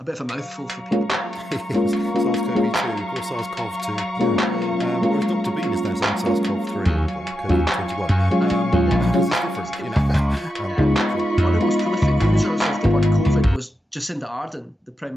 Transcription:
0.28 10.11 F#3 medium
0.28 6.82 F5 medium
0.28 6.82 A#5 medium
0.28 6.82 C#6 medium
0.28 closed hi-hat medium
0.51 closed hi-hat soft
0.70 closed hi-hat medium
0.91 1.02 G#3 medium
0.91 1.02 A#3 medium
0.91 1.02 C#4 medium
0.91 1.02 F4 medium
0.91 closed hi-hat soft
1.11 clap loud
1.11 closed hi-hat medium
1.33 closed hi-hat soft
1.52 closed hi-hat medium
1.74 2.10 G#3 medium
1.74 2.10 A#3 medium
1.74 2.10 C#4 medium
1.74 2.11 F4 medium
1.74 closed hi-hat soft
1.93 closed hi-hat medium
2.14 2.51 G#3 medium
2.14 2.51 A#3 medium
2.14 2.51 C#4 medium
2.14 2.51 F4 medium
2.14 closed hi-hat soft
2.34 closed hi-hat medium
2.55 2.66 G#3 medium
2.55 2.66 A#3 medium
2.55 2.66 C#4 medium
2.55 2.67 F4 medium
2.55 closed hi-hat soft
2.75 clap loud
2.75 closed hi-hat medium
2.98 closed hi-hat soft
3.16 closed hi-hat loud
3.39 closed hi-hat soft
3.57 closed hi-hat medium
3.80 closed hi-hat soft
3.98 closed hi-hat medium
4.20 4.97 G#3 medium
4.20 4.97 A#3 medium
4.20 4.98 C#4 medium
4.20 4.98 F4 medium
4.20 closed hi-hat soft
4.39 clap loud
4.39 closed hi-hat medium
4.62 closed hi-hat soft
4.81 closed hi-hat medium
5.01 6.20 G#3 medium
5.01 6.21 A#3 medium
5.01 6.21 C#4 medium
5.01 6.22 F4 medium
5.01 closed hi-hat soft
5.22 closed hi-hat medium
5.44 closed hi-hat soft
5.63 closed hi-hat medium
5.85 closed hi-hat soft
6.03 clap loud
6.03 closed hi-hat medium
6.25 6.83 G#3 medium
6.25 6.84 A#3 medium
6.25 6.84 C#4 medium
6.25 6.84 F4 medium
6.25 closed hi-hat soft
6.45 closed hi-hat medium
6.67 closed hi-hat soft
6.86 7.05 D#2 medium
6.86 10.12 F5 medium
6.86 10.11 G#5 medium
6.86 10.12 C#6 medium
6.86 closed hi-hat medium
7.08 closed hi-hat soft
7.27 closed hi-hat medium
7.49 7.65 D#2 medium
7.49 7.59 F#3 medium
7.49 7.59 G#3 medium
7.49 7.59 C#4 medium
7.49 7.60 F4 medium
7.49 closed hi-hat soft
7.68 clap loud
7.68 closed hi-hat medium
7.90 closed hi-hat soft
8.09 8.28 F#2 medium
8.09 closed hi-hat medium
8.31 8.67 F#3 medium
8.31 8.67 G#3 medium
8.31 8.67 C#4 medium
8.31 8.68 F4 loud
8.31 closed hi-hat soft
8.50 muted slap bass stroke soft
8.50 closed hi-hat medium
8.72 8.88 D#2 loud
8.72 9.08 F#3 medium
8.72 9.08 G#3 medium
8.72 9.09 C#4 medium
8.72 9.09 F4 medium
8.72 closed hi-hat soft
8.91 9.10 A#1 medium
8.91 closed hi-hat loud
9.13 9.24 F#3 medium
9.13 9.24 G#3 medium
9.13 9.24 C#4 medium
9.13 9.24 F4 loud
9.13 closed hi-hat soft
9.32 clap loud
9.32 closed hi-hat medium
9.55 closed hi-hat soft
9.73 closed hi-hat medium
9.96 10.11 C#2 medium
9.96 closed hi-hat soft
10.14 10.33 C#2 loud
10.14 13.40 F4 medium
10.14 13.40 D#5 medium
10.14 13.40 B5 medium
10.14 13.40 C#6 medium
10.14 closed hi-hat medium
10.37 closed hi-hat soft
10.56 closed hi-hat medium
10.78 10.94 C#2 medium
10.78 11.55 G#3 medium
10.78 11.55 B3 medium
10.78 11.55 D#4 medium
10.78 11.56 F4 medium
10.78 closed hi-hat soft
10.97 clap loud
10.97 closed hi-hat medium
11.20 closed hi-hat soft
11.38 11.56 F2 loud
11.38 closed hi-hat medium
11.59 12.78 G#3 medium
11.59 12.78 B3 medium
11.59 12.79 D#4 medium
11.59 12.79 F4 medium
11.59 closed hi-hat soft
11.79 closed hi-hat medium
12.02 12.17 C#2 medium
12.02 closed hi-hat soft
12.20 12.39 G#1 medium
12.20 closed hi-hat medium
12.43 closed hi-hat soft
12.61 clap loud
12.61 closed hi-hat medium
12.83 13.17 G#1 medium
12.83 13.41 G#3 medium
12.83 13.41 B3 medium
12.83 13.42 D#4 medium
12.83 13.42 F4 medium
12.83 closed hi-hat soft
13.03 closed hi-hat medium
13.25 13.41 C#2 medium
13.25 closed hi-hat soft
13.44 13.57 F#2 loud
13.44 13.57 F#3 medium
13.44 13.57 F5 medium
13.44 13.57 A#5 medium
13.44 13.57 C#6 medium
13.44 kick loud
13.44 closed hi-hat medium

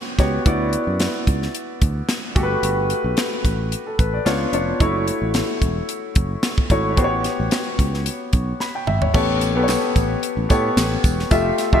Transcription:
0.00 0.18 B3 medium
0.00 0.19 F#4 medium
0.00 0.19 G4 medium
0.00 0.19 C#5 medium
0.18 0.37 C#2 medium
0.18 0.41 B3 medium
0.18 0.42 F#4 medium
0.18 0.42 G4 medium
0.18 0.42 C#5 medium
0.18 kick medium
0.18 snare soft
0.18 closed hi-hat medium
0.46 0.75 D2 medium
0.46 1.36 B3 medium
0.46 1.36 E4 medium
0.46 1.36 F#4 medium
0.46 1.36 D5 medium
0.46 kick loud
0.46 closed hi-hat medium
0.73 closed hi-hat medium
0.87 1.06 F#2 medium
1.00 snare loud
1.00 closed hi-hat medium
1.27 1.46 C#2 medium
1.27 kick medium
1.27 closed hi-hat medium
1.42 snare soft
1.55 closed hi-hat medium
1.82 2.01 D2 medium
1.82 kick medium
1.82 closed hi-hat medium
2.09 snare loud
2.09 closed hi-hat medium
2.35 2.55 G1 medium
2.35 3.26 A3 medium
2.35 3.26 F#4 medium
2.35 3.26 G4 medium
2.35 2.43 A4 medium
2.35 kick loud
2.35 closed hi-hat medium
2.43 3.29 B4 medium
2.63 2.92 G1 medium
2.63 closed hi-hat medium
2.90 closed hi-hat medium
3.04 3.13 B1 medium
3.17 snare loud
3.17 closed hi-hat medium
3.44 3.73 A1 medium
3.44 kick medium
3.44 closed hi-hat medium
3.72 closed hi-hat medium
3.86 3.98 A4 medium
3.99 4.18 A1 medium
3.99 4.13 B4 medium
3.99 kick medium
3.99 closed hi-hat medium
4.14 4.39 D5 medium
4.25 4.45 C#2 medium
4.25 4.48 B3 medium
4.25 4.49 D4 medium
4.25 4.49 F4 medium
4.25 4.49 C#5 medium
4.25 snare loud
4.25 closed hi-hat medium
4.53 4.72 F1 medium
4.53 4.76 B3 medium
4.53 4.76 D4 medium
4.53 4.76 F4 medium
4.53 4.76 C#5 medium
4.53 closed hi-hat medium
4.80 5.09 F#1 medium
4.80 5.70 A3 medium
4.80 5.70 E4 medium
4.80 5.70 F#4 medium
4.80 5.70 C#5 medium
4.80 kick loud
4.80 closed hi-hat medium
5.08 closed hi-hat medium
5.22 5.41 A1 medium
5.34 snare loud
5.34 closed hi-hat medium
5.61 5.80 E1 medium
5.61 kick medium
5.61 closed hi-hat medium
5.89 closed hi-hat medium
6.15 6.35 F#1 medium
6.15 kick medium
6.15 closed hi-hat medium
6.43 snare loud
6.43 closed hi-hat medium
6.58 kick medium
6.70 6.97 G#1 medium
6.70 6.93 A3 medium
6.70 6.93 E4 medium
6.70 6.93 F#4 medium
6.70 6.93 C#5 medium
6.70 kick medium
6.70 closed hi-hat medium
6.97 7.26 A1 medium
6.97 7.87 B3 medium
6.97 7.87 F#4 medium
6.97 7.87 G4 medium
6.97 7.05 C5 medium
6.97 kick loud
6.97 closed hi-hat medium
7.04 7.91 C#5 medium
7.24 snare soft
7.24 closed hi-hat medium
7.40 7.48 A1 medium
7.51 snare loud
7.51 closed hi-hat medium
7.79 8.08 C#2 medium
7.79 kick medium
7.79 closed hi-hat medium
7.94 snare soft
8.06 closed hi-hat medium
8.33 8.52 B1 medium
8.33 kick medium
8.33 closed hi-hat medium
8.60 8.74 B5 medium
8.60 snare soft
8.75 8.87 G5 medium
8.87 9.06 G#1 medium
8.87 9.01 E5 medium
8.87 mid tom medium
9.02 9.13 C#5 medium
9.02 floor tom medium
9.14 9.56 A1 medium
9.14 9.48 B3 medium
9.14 9.48 G4 medium
9.14 9.48 A4 medium
9.14 9.48 C#5 medium
9.14 kick loud
9.14 crash medium
9.14 tambourine soft
9.41 closed hi-hat medium
9.41 tambourine soft
9.55 9.75 B1 medium
9.55 10.34 B3 medium
9.55 10.34 G4 medium
9.55 10.34 A4 medium
9.55 9.62 B4 medium
9.63 10.38 C#5 medium
9.68 snare loud
9.68 closed hi-hat medium
9.68 tambourine medium
9.96 10.15 A1 medium
9.96 kick medium
9.96 closed hi-hat medium
9.96 tambourine soft
10.23 closed hi-hat medium
10.37 10.46 A1 medium
10.49 10.69 A2 medium
10.49 11.18 B3 medium
10.49 11.18 G4 medium
10.49 11.18 A4 medium
10.49 11.18 C#5 medium
10.49 kick medium
10.49 closed hi-hat medium
10.49 tambourine soft
10.77 10.96 A1 medium
10.77 snare loud
10.77 closed hi-hat medium
10.77 tambourine medium
11.04 11.23 E1 medium
11.04 kick medium
11.04 closed hi-hat medium
11.04 tambourine medium
11.19 snare soft
11.31 11.50 F1 medium
11.31 11.65 A3 medium
11.31 11.65 F4 medium
11.31 11.65 G4 medium
11.31 11.66 E5 medium
11.31 kick loud
11.31 closed hi-hat medium
11.31 tambourine soft
11.58 snare soft
11.58 closed hi-hat medium
11.58 tambourine soft
11.73 11.80 F1 medium
11.73 11.79 G#3 medium
11.73 11.80 F4 medium
11.73 11.80 G4 medium
11.73 11.80 E5 medium
11.73 kick medium

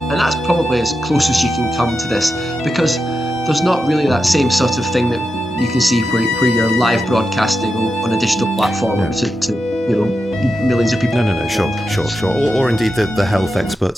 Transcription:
0.00 1.16 D#2 soft
0.00 0.90 D#3 soft
0.00 1.17 B3 soft
0.00 0.15 F#4 soft
0.00 0.39 B4 soft
0.00 1.12 A5 medium
0.15 0.54 F#4 soft
0.39 0.79 B4 soft
0.64 1.04 F#4 soft
0.90 1.15 D#3 soft
1.13 2.56 E2 soft
1.13 1.89 G5 medium
1.41 1.79 B3 soft
1.63 2.02 E4 soft
1.88 2.26 B4 soft
1.88 2.61 F#5 medium
2.11 2.50 E4 soft
2.34 2.74 B2 soft
2.58 2.98 B3 soft
2.58 2.98 E5 medium
2.84 3.23 B2 soft
2.96 4.09 G5 medium
3.08 3.47 E4 soft
3.34 3.73 B4 soft
3.58 3.98 E4 soft
3.83 4.08 B2 soft
4.07 5.55 F#2 soft
4.07 5.60 A5 medium
4.34 4.75 B3 soft
4.60 5.00 D#4 soft
4.84 5.24 B4 soft
5.09 5.49 D#4 soft
5.34 5.73 F#3 soft
5.58 5.98 B3 soft
5.58 7.08 B5 medium
5.82 6.22 F#3 soft
6.08 6.48 D#4 soft
6.33 6.74 B4 soft
6.57 6.99 D#4 soft
6.83 7.09 F#3 soft
7.08 8.58 G2 soft
7.08 8.65 A5 medium
7.34 7.76 B3 soft
7.60 8.02 E4 soft
7.85 8.27 B4 soft
8.11 8.52 E4 soft
8.37 8.78 G3 soft
8.62 10.28 G2 soft
8.62 9.02 G5 soft
8.88 9.31 B3 soft
9.15 9.60 E4 soft
9.42 9.90 B4 soft
9.42 10.34 B4 soft
9.72 10.20 E4 soft
10.02 10.32 G3 soft
10.32 11.85 G#1 soft
10.32 11.14 E5 medium
10.60 11.02 B3 soft
10.85 11.27 E4 soft
11.12 11.53 D5 soft
11.12 11.89 G#5 soft
11.37 11.79 E4 soft
11.64 11.90 G#2 soft
11.88 12.70 A1 soft
11.88 13.64 F#5 soft
12.17 12.61 A3 soft
12.45 12.70 E4 soft
12.45 12.70 C5 soft
12.73 13.62 B1 soft
13.03 13.53 A3 soft
13.32 13.61 D#4 soft
13.32 13.62 B4 soft
13.60 13.75 E2 soft
13.60 13.75 G3 soft
13.60 13.75 E4 soft
13.60 13.75 B4 soft
13.65 13.75 F#5 soft

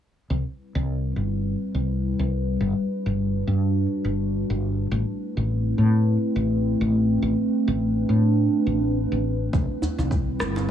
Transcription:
0.30 0.42 C2 medium
0.30 4.88 G3 medium
0.30 2.59 C4 medium
0.30 2.59 E4 medium
0.30 4.88 B4 medium
0.75 1.11 C2 medium
1.16 1.55 G1 medium
1.75 2.13 C2 medium
2.19 2.55 C2 medium
2.61 2.73 G1 medium
2.61 4.89 D4 medium
2.61 4.90 F#4 medium
3.06 3.42 G1 medium
3.47 3.85 G2 medium
4.04 4.43 G1 medium
4.50 4.86 G1 medium
4.91 5.03 A1 medium
4.91 9.49 A3 medium
4.91 9.49 C4 medium
4.91 7.20 E4 medium
4.91 10.70 B4 medium
5.37 5.73 A1 medium
5.78 6.16 A2 medium
6.36 6.74 A1 medium
6.81 7.17 A1 medium
7.22 7.34 A1 medium
7.22 9.51 D4 medium
7.68 8.04 A1 medium
8.09 8.47 A2 medium
8.67 9.05 A1 medium
9.12 9.48 A1 medium
9.52 9.65 C2 medium
9.52 10.70 G3 medium
9.52 10.70 C4 medium
9.52 10.70 E4 medium
9.52 kick medium
9.52 shaker soft
9.82 djembe bass medium
9.82 shaker medium
9.98 10.34 C2 medium
9.98 djembe tone medium
9.98 shaker soft
10.11 kick medium
10.11 shaker soft
10.39 10.70 G1 medium
10.39 cross-stick medium
10.39 djembe tone medium
10.39 shaker medium
10.56 djembe slap medium
10.56 shaker soft

